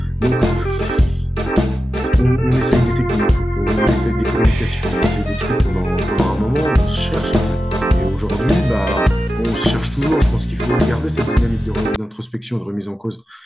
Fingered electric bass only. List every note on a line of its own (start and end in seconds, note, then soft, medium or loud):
0.00 0.31 F1 medium
0.41 0.89 F1 medium
0.99 1.46 F1 medium
1.57 2.04 C2 medium
2.14 2.61 F1 loud
2.72 3.19 F1 medium
3.29 3.77 F1 loud
3.87 4.34 C2 loud
4.45 4.92 F1 medium
5.02 5.50 F1 medium
5.60 6.07 F1 loud
6.18 6.65 C2 medium
6.75 7.23 F1 medium
7.33 7.81 F1 medium
7.91 8.38 F1 medium
8.48 8.96 C2 loud
9.06 9.54 A#1 medium
9.64 10.11 A#1 medium
10.22 10.69 A#1 loud
10.79 11.26 D#2 loud
11.37 11.84 F1 medium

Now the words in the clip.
Donc, on, essaye des techniques, on essaye des communications, on essaye des trucs pendant, pendant un moment, on se cherche en fait. Et aujourd'hui, bah, on se cherche toujours. Je pense qu'il faut garder cette dynamique d'introspection, de remise en cause.